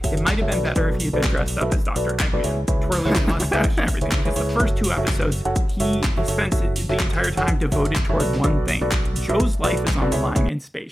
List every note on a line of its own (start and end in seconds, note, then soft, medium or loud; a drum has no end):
0.04 0.39 F#1 medium
0.04 0.23 F#4 medium
0.04 0.23 A4 medium
0.04 0.23 C#5 medium
0.04 0.23 E5 medium
0.04 kick medium
0.04 open hi-hat loud
0.04 shaker medium
0.17 closed hi-hat medium
0.17 closed hi-hat soft
0.27 kick loud
0.27 snare loud
0.27 clap loud
0.27 closed hi-hat medium
0.27 shaker medium
0.41 0.50 F#1 loud
0.41 0.50 F#4 medium
0.41 0.50 A4 medium
0.41 0.50 C#5 medium
0.41 0.50 E5 loud
0.52 0.74 B1 loud
0.52 0.65 F#4 medium
0.52 0.65 A4 medium
0.52 0.65 B4 medium
0.52 0.65 D5 medium
0.52 open hi-hat medium
0.52 shaker medium
0.65 snare medium
0.76 1.11 B1 loud
0.76 0.95 F#4 medium
0.76 0.95 A4 medium
0.76 0.95 B4 medium
0.76 0.95 D5 loud
0.76 kick loud
0.76 closed hi-hat medium
0.76 shaker medium
1.00 open hi-hat loud
1.00 shaker medium
1.13 1.59 B1 loud
1.13 1.58 F#4 medium
1.13 1.58 A4 medium
1.13 1.58 B4 medium
1.13 1.58 D5 medium
1.23 kick loud
1.23 snare loud
1.23 clap loud
1.23 closed hi-hat medium
1.23 shaker medium
1.37 closed hi-hat soft
1.48 open hi-hat medium
1.48 shaker medium
1.61 1.69 B1 medium
1.61 1.72 F#4 medium
1.61 1.72 A4 medium
1.61 1.71 B4 medium
1.61 1.71 E5 medium
1.61 closed hi-hat medium
1.72 kick loud
1.72 closed hi-hat medium
1.72 shaker medium
1.85 closed hi-hat soft
1.96 2.31 B1 medium
1.96 2.15 F#4 medium
1.96 2.15 A4 medium
1.96 2.15 B4 medium
1.96 2.15 D5 loud
1.96 open hi-hat loud
1.96 shaker medium
2.09 closed hi-hat soft
2.19 kick loud
2.19 snare loud
2.19 clap loud
2.19 closed hi-hat medium
2.19 shaker medium
2.33 2.42 B1 loud
2.33 2.42 F#4 medium
2.33 2.42 A4 medium
2.33 2.42 B4 medium
2.33 2.42 D5 loud
2.44 2.66 C#2 loud
2.44 2.57 E4 medium
2.44 2.57 G#4 medium
2.44 2.57 B4 medium
2.44 2.57 C#5 medium
2.44 open hi-hat loud
2.44 shaker medium
2.68 3.03 C#2 medium
2.68 2.87 E4 medium
2.68 2.87 G#4 medium
2.68 2.87 B4 medium
2.68 2.87 C#5 loud
2.68 kick loud
2.68 closed hi-hat medium
2.68 shaker medium
2.92 open hi-hat medium
2.92 open hi-hat loud
3.05 3.51 C#2 medium
3.05 3.50 E4 medium
3.05 3.50 G#4 medium
3.05 3.50 B4 medium
3.05 3.50 C#5 medium
3.05 snare soft
3.15 kick loud
3.15 snare loud
3.15 clap loud
3.15 closed hi-hat medium
3.15 shaker medium
3.29 snare soft
3.29 closed hi-hat soft
3.40 open hi-hat medium
3.40 shaker medium
3.53 3.61 C#2 medium
3.53 3.64 E4 medium
3.53 3.64 G#4 medium
3.53 3.64 B4 medium
3.53 3.64 E5 medium
3.53 snare soft
3.53 closed hi-hat soft
3.64 kick loud
3.64 closed hi-hat medium
3.64 shaker medium
3.77 closed hi-hat soft
3.88 kick medium
3.88 open hi-hat loud
3.88 shaker medium
4.01 4.23 C#2 medium
4.01 4.19 E4 medium
4.01 4.19 G#4 medium
4.01 4.19 B4 medium
4.01 4.19 C#5 medium
4.01 closed hi-hat soft
4.12 kick loud
4.12 snare loud
4.12 clap loud
4.12 closed hi-hat medium
4.12 shaker medium
4.25 4.34 C#2 loud
4.25 4.34 E4 medium
4.25 4.34 G#4 medium
4.25 4.34 B4 medium
4.25 4.34 C#5 loud
4.25 closed hi-hat soft
4.36 4.58 C#2 loud
4.36 4.55 E4 medium
4.36 4.55 G#4 medium
4.36 4.55 B4 medium
4.36 4.55 C#5 loud
4.36 open hi-hat medium
4.36 shaker medium
4.49 snare medium
4.60 4.95 F#1 medium
4.60 4.79 F#4 medium
4.60 4.79 A4 medium
4.60 4.79 C#5 medium
4.60 4.79 E5 loud
4.60 kick loud
4.60 closed hi-hat medium
4.60 shaker medium
4.84 open hi-hat loud
4.84 shaker medium
4.97 5.43 F#1 loud
4.97 5.42 F#4 medium
4.97 5.42 A4 medium
4.97 5.42 C#5 medium
4.97 5.42 E5 medium
5.08 kick loud
5.08 snare loud
5.08 clap loud
5.08 closed hi-hat medium
5.08 shaker medium
5.21 closed hi-hat soft
5.32 open hi-hat medium
5.32 shaker medium
5.45 5.53 F#1 medium
5.45 5.56 F#4 medium
5.45 5.56 A4 medium
5.45 5.56 C#5 medium
5.45 5.56 F#5 medium
5.45 closed hi-hat soft
5.56 kick loud
5.56 closed hi-hat medium
5.56 shaker medium
5.69 closed hi-hat soft
5.80 6.15 F#1 medium
5.80 5.99 F#4 medium
5.80 5.99 A4 medium
5.80 5.99 C#5 medium
5.80 5.99 E5 medium
5.80 open hi-hat loud
5.80 shaker medium
5.93 closed hi-hat medium
6.03 kick loud
6.03 snare loud
6.03 clap loud
6.03 closed hi-hat medium
6.03 shaker medium
6.17 6.26 F#1 loud
6.17 6.26 F#4 medium
6.17 6.26 A4 medium
6.17 6.26 C#5 medium
6.17 6.26 E5 loud
6.28 6.50 F#1 loud
6.28 6.41 F#4 medium
6.28 6.41 A4 medium
6.28 6.41 C#5 medium
6.28 6.41 E5 medium
6.28 open hi-hat medium
6.28 shaker medium
6.52 6.71 F#4 loud
6.52 6.71 A4 medium
6.52 6.71 C#5 medium
6.52 6.71 E5 loud
6.52 kick loud
6.52 closed hi-hat medium
6.52 shaker medium
6.76 open hi-hat medium
6.76 open hi-hat loud
6.89 7.35 F#1 medium
6.89 7.34 F#4 medium
6.89 7.34 A4 medium
6.89 7.34 C#5 medium
6.89 7.34 E5 medium
6.89 snare soft
6.99 kick loud
6.99 snare loud
6.99 clap loud
6.99 closed hi-hat medium
6.99 shaker medium
7.13 snare soft
7.13 closed hi-hat soft
7.24 open hi-hat medium
7.24 shaker medium
7.37 7.45 F#1 medium
7.37 7.48 F#4 medium
7.37 7.48 A4 medium
7.37 7.48 C#5 medium
7.37 7.48 F#5 medium
7.37 snare soft
7.37 closed hi-hat medium
7.48 kick loud
7.48 closed hi-hat medium
7.48 shaker medium
7.61 closed hi-hat soft
7.72 8.07 F#1 loud
7.72 7.91 F#4 medium
7.72 7.91 A4 medium
7.72 7.91 C#5 medium
7.72 7.91 E5 loud
7.72 kick medium
7.72 open hi-hat medium
7.72 shaker medium
7.85 closed hi-hat soft
7.95 kick loud
7.95 snare loud
7.95 clap loud
7.95 closed hi-hat medium
7.95 shaker medium
8.09 8.18 F#1 loud
8.09 8.18 F#4 medium
8.09 8.18 A4 medium
8.09 8.18 C#5 medium
8.09 8.18 E5 loud
8.20 8.42 B1 loud
8.20 8.33 F#4 medium
8.20 8.33 A4 medium
8.20 8.33 B4 medium
8.20 8.33 D5 medium
8.20 open hi-hat medium
8.20 shaker medium
8.33 snare medium
8.44 8.79 B1 loud
8.44 8.63 F#4 medium
8.44 8.63 A4 medium
8.44 8.63 B4 medium
8.44 8.63 D5 loud
8.44 kick loud
8.44 closed hi-hat medium
8.44 shaker medium
8.68 open hi-hat loud
8.68 shaker medium
8.81 9.27 B1 loud
8.81 9.26 F#4 medium
8.81 9.26 A4 medium
8.81 9.26 B4 medium
8.81 9.26 D5 medium
8.91 kick loud
8.91 snare loud
8.91 clap loud
8.91 closed hi-hat medium
8.91 shaker medium
9.05 closed hi-hat soft
9.16 open hi-hat medium
9.16 shaker medium
9.29 9.37 B1 medium
9.29 9.40 F#4 medium
9.29 9.40 A4 medium
9.29 9.40 B4 medium
9.29 9.40 E5 medium
9.29 closed hi-hat medium
9.40 kick loud
9.40 closed hi-hat medium
9.40 shaker medium
9.53 closed hi-hat soft
9.64 9.99 B1 medium
9.64 9.83 F#4 medium
9.64 9.83 A4 medium
9.64 9.83 B4 medium
9.64 9.83 D5 medium
9.64 open hi-hat loud
9.64 shaker medium
9.77 closed hi-hat medium
9.87 kick loud
9.87 snare loud
9.87 clap loud
9.87 closed hi-hat medium
9.87 shaker medium
10.01 10.10 B1 loud
10.01 10.10 F#4 medium
10.01 10.10 A4 medium
10.01 10.10 B4 medium
10.01 10.10 D5 loud
10.12 10.34 C#2 loud
10.12 10.25 E4 medium
10.12 10.25 G#4 medium
10.12 10.25 B4 medium
10.12 10.25 C#5 medium
10.12 open hi-hat medium
10.12 shaker medium
10.36 10.49 C#2 loud
10.36 10.49 E4 medium
10.36 10.49 G#4 medium
10.36 10.49 B4 medium
10.36 10.49 C#5 loud
10.36 kick loud
10.36 closed hi-hat medium
10.36 shaker medium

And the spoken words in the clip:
It might have been better if he had been dressed up as Dr. Eggman, twirling the mustache and everything, because the first two episodes, he he spends the entire time devoted toward one thing. Joe's life is on the line in space.